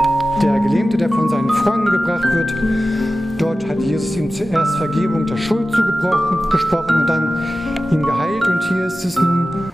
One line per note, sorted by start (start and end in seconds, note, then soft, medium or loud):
0.00 2.28 C#3 medium
0.00 1.02 D#5 soft
0.00 0.69 A#5 medium
0.36 2.28 G#3 medium
0.74 2.68 A#3 medium
1.12 1.50 C#6 medium
1.47 4.00 F4 soft
1.47 1.87 D#6 medium
1.86 2.21 F6 medium
2.23 2.98 C3 medium
2.23 3.73 G6 medium
2.62 4.94 A3 medium
3.00 4.60 C3 medium
3.38 4.60 G3 soft
3.77 6.77 C4 soft
4.55 6.94 D3 medium
4.55 5.76 E6 medium
4.94 6.95 A3 soft
5.34 7.86 F4 soft
5.73 6.13 F6 medium
6.11 6.95 A4 medium
6.11 6.52 D6 medium
6.51 6.90 E6 medium
6.89 9.21 A#2 medium
6.89 8.07 F6 medium
7.27 9.21 F3 medium
7.65 9.22 C#4 medium
8.03 8.39 C#6 medium
8.41 9.70 F4 medium
8.41 8.94 F6 medium
9.16 9.70 C3 medium
9.16 9.70 E6 medium
9.53 9.70 G3 soft